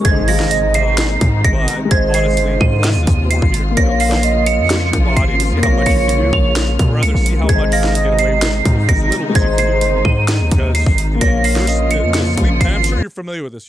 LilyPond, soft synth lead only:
\new Staff \with { instrumentName = "Soft synth lead" } { \time 4/4 \key aes \major \tempo 4 = 129 r8 f''8 ees''4 r2 | c''2 r2 | r8 f''8 ees''4 r2 | des''2 r2 |
r8 f''8 ees''4 r2 | c''2 r2 | r8 f''8 ees''4 r2 | }